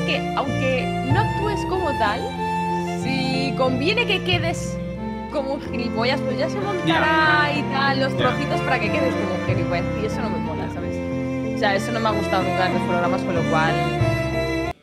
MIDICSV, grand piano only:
0, 0, Header, 1, 2, 480
1, 0, Start_track
1, 0, Key_signature, -1, "major"
1, 0, Tempo, 634921
1, 352, Time_signature, 2, 2, 24, 8
1, 2273, Tempo, 659341
1, 4193, Tempo, 643777
1, 10956, End_track
2, 0, Start_track
2, 0, Title_t, "Grand piano"
2, 0, Program_c, 0, 0
2, 0, Control_c, 0, 64, 127
2, 0, Note_on_c, 0, 38, 47
2, 0, Note_on_c, 0, 62, 39
2, 0, Note_on_c, 0, 70, 43
2, 117, Note_on_c, 0, 65, 36
2, 257, Note_off_c, 0, 70, 0
2, 326, Note_off_c, 0, 38, 0
2, 354, Note_off_c, 0, 65, 0
2, 358, Note_on_c, 0, 34, 49
2, 363, Control_c, 0, 64, 0
2, 366, Note_off_c, 0, 62, 0
2, 467, Control_c, 0, 64, 127
2, 597, Note_on_c, 0, 65, 37
2, 599, Note_on_c, 0, 67, 38
2, 810, Note_off_c, 0, 65, 0
2, 811, Note_off_c, 0, 67, 0
2, 820, Note_off_c, 0, 34, 0
2, 832, Note_on_c, 0, 36, 51
2, 845, Control_c, 0, 64, 0
2, 977, Control_c, 0, 64, 127
2, 1073, Note_on_c, 0, 64, 33
2, 1077, Note_on_c, 0, 67, 38
2, 1287, Note_off_c, 0, 64, 0
2, 1290, Note_off_c, 0, 67, 0
2, 1297, Note_off_c, 0, 36, 0
2, 1320, Note_on_c, 0, 41, 47
2, 1324, Control_c, 0, 64, 0
2, 1440, Control_c, 0, 64, 127
2, 1555, Note_on_c, 0, 60, 36
2, 1800, Note_on_c, 0, 69, 37
2, 1938, Note_off_c, 0, 60, 0
2, 2044, Note_on_c, 0, 65, 36
2, 2181, Note_off_c, 0, 69, 0
2, 2250, Note_off_c, 0, 41, 0
2, 2279, Note_off_c, 0, 65, 0
2, 2282, Note_on_c, 0, 38, 42
2, 2286, Control_c, 0, 64, 0
2, 2395, Control_c, 0, 64, 127
2, 2513, Note_on_c, 0, 65, 28
2, 2517, Note_on_c, 0, 69, 32
2, 2724, Note_off_c, 0, 65, 0
2, 2726, Note_off_c, 0, 69, 0
2, 2735, Note_off_c, 0, 38, 0
2, 2751, Note_on_c, 0, 34, 35
2, 2760, Control_c, 0, 64, 0
2, 2905, Control_c, 0, 64, 127
2, 2984, Note_on_c, 0, 65, 24
2, 2987, Note_on_c, 0, 70, 25
2, 3203, Note_off_c, 0, 65, 0
2, 3205, Note_off_c, 0, 70, 0
2, 3217, Note_off_c, 0, 34, 0
2, 3229, Note_on_c, 0, 36, 30
2, 3241, Control_c, 0, 64, 0
2, 3346, Control_c, 0, 64, 127
2, 3469, Note_on_c, 0, 55, 24
2, 3720, Note_on_c, 0, 67, 26
2, 3856, Note_off_c, 0, 55, 0
2, 3950, Note_on_c, 0, 64, 23
2, 4101, Note_off_c, 0, 67, 0
2, 4164, Note_off_c, 0, 36, 0
2, 4191, Note_off_c, 0, 64, 0
2, 4196, Note_on_c, 0, 41, 40
2, 4206, Control_c, 0, 64, 0
2, 4311, Control_c, 0, 64, 127
2, 4440, Note_on_c, 0, 48, 28
2, 4678, Note_on_c, 0, 57, 34
2, 4820, Note_off_c, 0, 48, 0
2, 4914, Note_on_c, 0, 48, 32
2, 5057, Note_off_c, 0, 57, 0
2, 5123, Note_off_c, 0, 41, 0
2, 5147, Note_on_c, 0, 41, 44
2, 5151, Note_off_c, 0, 48, 0
2, 5164, Control_c, 0, 64, 0
2, 5281, Control_c, 0, 64, 127
2, 5385, Note_on_c, 0, 48, 35
2, 5616, Note_on_c, 0, 55, 38
2, 5764, Note_off_c, 0, 48, 0
2, 5852, Note_on_c, 0, 48, 35
2, 5998, Note_off_c, 0, 55, 0
2, 6067, Note_off_c, 0, 41, 0
2, 6088, Note_on_c, 0, 38, 47
2, 6093, Note_off_c, 0, 48, 0
2, 6110, Control_c, 0, 64, 0
2, 6225, Control_c, 0, 64, 127
2, 6330, Note_on_c, 0, 65, 36
2, 6331, Note_on_c, 0, 69, 37
2, 6548, Note_off_c, 0, 65, 0
2, 6549, Note_off_c, 0, 69, 0
2, 6556, Note_off_c, 0, 38, 0
2, 6574, Note_on_c, 0, 43, 48
2, 6590, Control_c, 0, 64, 0
2, 6690, Control_c, 0, 64, 127
2, 6809, Note_on_c, 0, 65, 33
2, 6815, Note_on_c, 0, 71, 33
2, 7029, Note_off_c, 0, 65, 0
2, 7031, Note_off_c, 0, 71, 0
2, 7041, Note_off_c, 0, 43, 0
2, 7053, Note_on_c, 0, 36, 40
2, 7071, Control_c, 0, 64, 0
2, 7175, Control_c, 0, 64, 127
2, 7289, Note_on_c, 0, 43, 31
2, 7540, Note_on_c, 0, 55, 31
2, 7682, Note_off_c, 0, 43, 0
2, 7783, Note_on_c, 0, 43, 30
2, 7931, Note_off_c, 0, 55, 0
2, 7998, Note_off_c, 0, 36, 0
2, 8028, Note_off_c, 0, 43, 0
2, 8029, Note_on_c, 0, 41, 44
2, 8041, Control_c, 0, 64, 0
2, 8184, Control_c, 0, 64, 127
2, 8272, Note_on_c, 0, 48, 31
2, 8515, Note_on_c, 0, 57, 37
2, 8660, Note_off_c, 0, 48, 0
2, 8755, Note_on_c, 0, 48, 31
2, 8901, Note_off_c, 0, 57, 0
2, 8968, Note_off_c, 0, 41, 0
2, 8996, Note_off_c, 0, 48, 0
2, 9003, Note_on_c, 0, 41, 47
2, 9010, Control_c, 0, 64, 0
2, 9119, Control_c, 0, 64, 127
2, 9237, Note_on_c, 0, 48, 38
2, 9477, Note_on_c, 0, 55, 44
2, 9614, Note_off_c, 0, 48, 0
2, 9707, Note_on_c, 0, 48, 43
2, 9852, Note_off_c, 0, 55, 0
2, 9918, Note_off_c, 0, 41, 0
2, 9943, Note_off_c, 0, 48, 0
2, 9948, Note_on_c, 0, 38, 60
2, 9957, Control_c, 0, 64, 0
2, 10092, Control_c, 0, 64, 127
2, 10177, Note_on_c, 0, 65, 41
2, 10180, Note_on_c, 0, 74, 46
2, 10396, Note_off_c, 0, 65, 0
2, 10398, Note_off_c, 0, 74, 0
2, 10411, Note_off_c, 0, 38, 0
2, 10423, Note_on_c, 0, 36, 54
2, 10437, Control_c, 0, 64, 0
2, 10553, Control_c, 0, 64, 127
2, 10675, Note_on_c, 0, 70, 38
2, 10676, Note_on_c, 0, 67, 32
2, 10893, Note_off_c, 0, 67, 0
2, 10893, Note_off_c, 0, 70, 0
2, 10898, Note_off_c, 0, 36, 0
2, 10913, Note_on_c, 0, 41, 42
2, 10926, Control_c, 0, 64, 0
2, 10956, Note_off_c, 0, 41, 0
2, 10956, End_track
0, 0, End_of_file